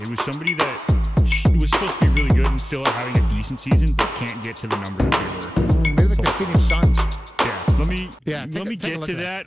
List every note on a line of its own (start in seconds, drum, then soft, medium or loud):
0.04 cabasa soft
0.19 clap soft
0.19 cabasa soft
0.32 cabasa medium
0.47 cabasa soft
0.47 claves medium
0.60 clap medium
0.60 cabasa soft
0.76 cabasa soft
0.89 kick medium
0.89 cabasa medium
1.04 cabasa soft
1.17 kick medium
1.17 cabasa soft
1.32 cabasa soft
1.32 claves medium
1.45 kick loud
1.45 cabasa medium
1.60 cabasa soft
1.73 clap loud
1.73 cabasa soft
1.88 clap soft
1.88 cabasa soft
2.02 kick medium
2.02 cabasa medium
2.17 cabasa soft
2.17 claves medium
2.30 kick loud
2.30 cabasa soft
2.45 clap soft
2.45 cabasa soft
2.58 cabasa medium
2.73 cabasa soft
2.86 clap loud
2.86 cabasa soft
3.02 cabasa soft
3.15 kick medium
3.15 cabasa medium
3.30 cabasa soft
3.43 cabasa soft
3.58 cabasa soft
3.71 kick medium
3.71 cabasa medium
3.87 cabasa soft
4.00 clap loud
4.00 cabasa soft
4.15 cabasa soft
4.28 cabasa medium
4.43 cabasa soft
4.57 cabasa soft
4.71 clap soft
4.71 cabasa soft
4.85 cabasa medium
5.00 frame drum medium
5.00 cabasa soft
5.13 clap loud
5.13 cabasa soft
5.28 cabasa soft
5.41 cabasa medium
5.56 frame drum medium
5.56 cabasa soft
5.69 kick medium
5.69 cabasa soft
5.85 cabasa soft
5.85 claves medium
5.98 kick medium
5.98 cabasa medium
6.13 cabasa soft
6.27 clap loud
6.27 cabasa soft
6.42 cabasa soft
6.54 kick loud
6.54 cabasa medium
6.70 cabasa soft
6.70 claves medium
6.83 kick loud
6.83 cabasa soft
6.98 clap soft
6.98 cabasa soft
7.12 cabasa medium
7.27 cabasa soft
7.40 clap loud
7.40 cabasa soft
7.55 cabasa soft
7.68 kick medium
7.68 cabasa medium
7.83 cabasa soft
7.96 cabasa soft
8.12 cabasa soft